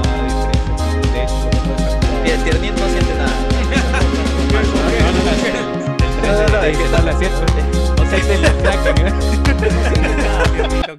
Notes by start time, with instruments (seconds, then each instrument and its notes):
0.04 analog synth bass G#1, analog polysynth C4 D#4 G#4 C5, kick, snare, closed hi-hat, cabasa
0.16 closed hi-hat
0.28 analog synth bass G#1, open hi-hat, cabasa
0.41 closed hi-hat, cabasa
0.54 analog synth bass G#1, kick, snare, closed hi-hat, cabasa
0.67 kick
0.78 analog synth bass D#2, analog polysynth C4 D#4 G#4 D#5, open hi-hat, cabasa
0.90 closed hi-hat, cabasa
1.03 analog synth bass G#1, kick, snare, closed hi-hat, cabasa
1.15 analog synth bass G#1, closed hi-hat
1.27 analog synth bass G#1, open hi-hat, cabasa
1.41 closed hi-hat, cabasa
1.52 analog synth bass G#1, kick, snare, closed hi-hat, cabasa
1.65 closed hi-hat, high tom
1.77 analog synth bass G#1, open hi-hat, high tom, cabasa
1.90 closed hi-hat, cabasa
2.02 analog synth bass F1, analog polysynth C4 F4 G#4 C5, kick, snare, closed hi-hat, cabasa
2.14 closed hi-hat
2.27 analog synth bass F1, snare, open hi-hat, cabasa
2.39 closed hi-hat, cabasa
2.51 analog synth bass F1, kick, snare, closed hi-hat, cabasa
2.76 analog synth bass F1, analog polysynth C4 F4 G#4 C5, snare, open hi-hat, cabasa
2.89 open hi-hat, cabasa
3.01 analog synth bass F1, kick, snare, closed hi-hat, cabasa
3.14 analog synth bass C2, closed hi-hat
3.26 analog synth bass F1, snare, open hi-hat, cabasa
3.39 closed hi-hat, cabasa
3.50 analog synth bass C2, kick, snare, closed hi-hat, cabasa
3.64 closed hi-hat
3.75 analog synth bass C2, snare, open hi-hat, high tom, cabasa
3.88 closed hi-hat, cabasa
4.00 analog synth bass C#2, analog polysynth C#4 F4 G#4 C#5, kick, snare, closed hi-hat, cabasa
4.13 snare, closed hi-hat
4.25 analog synth bass C#2, snare, open hi-hat, cabasa
4.38 snare, closed hi-hat, cabasa
4.50 analog synth bass C#2, kick, snare, closed hi-hat, cabasa
4.63 kick, snare
4.75 analog synth bass G#1, analog polysynth C#4 F4 G#4 D#5, snare, open hi-hat, cabasa
4.87 snare, open hi-hat, cabasa
5.00 analog synth bass C#2, kick, snare, closed hi-hat, cabasa
5.06 snare
5.12 analog synth bass C#2, snare, closed hi-hat
5.19 snare
5.25 analog synth bass G#1, snare, open hi-hat, cabasa
5.31 snare
5.37 snare, closed hi-hat, cabasa
5.42 snare
5.74 high tom
5.87 mid tom
5.99 analog synth bass F1, analog polysynth C4 F4 G#4 C5, kick, closed hi-hat, crash, cabasa
6.11 closed hi-hat, cabasa
6.24 analog synth bass F1, open hi-hat, cabasa
6.36 closed hi-hat, cabasa
6.48 analog synth bass F1, kick, clap, closed hi-hat, cabasa
6.61 cabasa
6.73 analog synth bass F1, analog polysynth C4 F4 G#4 C5, open hi-hat, cabasa
6.86 open hi-hat, cabasa
6.98 analog synth bass F1, kick, closed hi-hat, cabasa
7.10 analog synth bass C2, closed hi-hat, cabasa
7.23 analog synth bass F1, open hi-hat, cabasa
7.35 closed hi-hat, cabasa
7.48 analog synth bass C2, kick, clap, closed hi-hat, cabasa
7.59 closed hi-hat, cabasa
7.73 analog synth bass C2, open hi-hat, high tom, cabasa
7.85 closed hi-hat, cabasa
7.97 analog synth bass C#2, analog polysynth C#4 F4 G#4 C#5, kick, closed hi-hat, cabasa
8.10 closed hi-hat, cabasa
8.22 analog synth bass C#2, open hi-hat, cabasa
8.34 closed hi-hat, cabasa
8.47 analog synth bass C#2, kick, clap, closed hi-hat, cabasa
8.60 kick, cabasa
8.72 analog synth bass G#1, analog polysynth C#4 F4 G#4 D#5, open hi-hat, cabasa
8.84 closed hi-hat, cabasa
8.96 analog synth bass C#2, kick, closed hi-hat, cabasa
9.09 analog synth bass C#2, closed hi-hat, cabasa
9.21 analog synth bass C#2, open hi-hat, cabasa
9.32 closed hi-hat, cabasa
9.46 analog synth bass C#2, kick, clap, closed hi-hat, cabasa
9.59 closed hi-hat, high tom, cabasa
9.70 analog synth bass C#2, open hi-hat, high tom, cabasa
9.83 closed hi-hat, cabasa
9.95 analog synth bass G#1, analog polysynth C4 D#4 G#4 C5, kick, closed hi-hat, cabasa
10.08 closed hi-hat, cabasa
10.20 analog synth bass G#1, open hi-hat, cabasa
10.33 closed hi-hat, cabasa
10.45 analog synth bass G#1, kick, clap, closed hi-hat, cabasa
10.58 cabasa
10.70 analog synth bass G#1, analog polysynth C4 D#4 G#4 C5, open hi-hat, cabasa